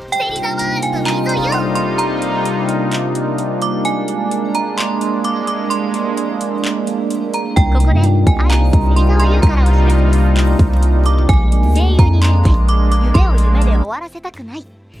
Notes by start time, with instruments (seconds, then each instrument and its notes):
0.12 analog synth pad C3 G3 A#3 D4 D#4 F4, synth bell G5, closed hi-hat
0.36 closed hi-hat
0.59 closed hi-hat
0.82 synth bell G#5, closed hi-hat
1.05 synth bell A#5, clap, closed hi-hat
1.29 closed hi-hat
1.52 synth bell C6, closed hi-hat
1.75 synth bell C6, closed hi-hat
1.98 synth bell A#5, closed hi-hat
2.22 closed hi-hat
2.45 closed hi-hat
2.69 closed hi-hat
2.92 clap, closed hi-hat
3.15 closed hi-hat
3.38 closed hi-hat
3.62 synth bell D6, closed hi-hat
3.85 analog synth pad G#3, synth bell G#5, closed hi-hat
4.08 closed hi-hat
4.31 closed hi-hat
4.55 synth bell A#5, closed hi-hat
4.78 synth bell C6, clap, closed hi-hat
5.01 closed hi-hat
5.24 synth bell D6, closed hi-hat
5.47 synth bell D6, closed hi-hat
5.70 synth bell C6, closed hi-hat
5.94 closed hi-hat
6.17 closed hi-hat
6.41 closed hi-hat
6.64 clap, closed hi-hat
6.87 closed hi-hat
7.10 closed hi-hat
7.34 synth bell A#5, closed hi-hat
7.56 808-style bass C2, analog synth pad C3 G3 D#4 F4, synth bell G5, kick, closed hi-hat
7.80 closed hi-hat
7.92 808-style bass G2
8.04 closed hi-hat
8.27 808-style bass C2, synth bell G#5, kick, closed hi-hat
8.50 synth bell A#5, clap, closed hi-hat
8.73 808-style bass C2, kick, closed hi-hat
8.96 synth bell C6, closed hi-hat
9.20 synth bell C6, closed hi-hat
9.42 808-style bass C2, synth bell A#5, kick, closed hi-hat
9.66 closed hi-hat
9.90 closed hi-hat
10.13 closed hi-hat
10.36 clap, closed hi-hat
10.59 808-style bass C2, kick, closed hi-hat
10.83 closed hi-hat
11.06 synth bell D6, closed hi-hat
11.29 808-style bass A#1, analog synth pad G#3 A#3 D4, synth bell G#5, kick, closed hi-hat
11.52 closed hi-hat
11.64 808-style bass D2
11.76 closed hi-hat
11.99 808-style bass F2, synth bell A#5, kick, closed hi-hat
12.22 synth bell C6, clap, closed hi-hat
12.45 808-style bass A#1, kick, closed hi-hat
12.69 synth bell D6, closed hi-hat
12.92 synth bell D6, closed hi-hat
13.14 808-style bass A#1, synth bell C6, kick, closed hi-hat
13.38 closed hi-hat
13.62 closed hi-hat